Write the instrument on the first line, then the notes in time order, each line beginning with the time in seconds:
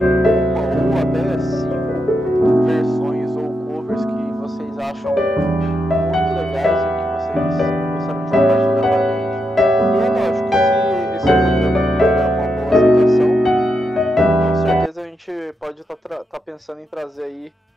grand piano
Already playing: D2 C3 F#3 E4 F#4 A4 D5
0.01 C5
0.25 A4 C5 E5
0.73 C3 E3 D4
1.34 E5
1.52 D5
1.71 C5
1.89 B4
2.08 A4
2.25 F#4
2.41 B2 A3 C4
2.46 D#4
3.89 A3 B3
5.04 C#5
5.16 G4 B4 D5
5.36 E2 E3 G3 D4
5.91 E5
6.13 F#5
6.64 G4 B4 E5
7.34 D3 E3 B3 D5
7.59 G4 B4 D5
8.31 A2 G3 B3 C#4 G4 C#5 E5
8.83 B4 C#5 F#5
9.57 G4 C#5 E5
9.78 G3 A3 B3
10.52 B4 C#5 G5
11.23 D2 C3 F#3 F#5
11.28 E4 A4 C5
11.75 D5
11.99 A4 C5 E5
12.71 B2 A3 C4 D#4 F#4 A4 D#5
13.45 F#5
13.96 D#5
14.17 E2 E3 G3 D4 G4 B4 E5
14.68 B4 D5 F#5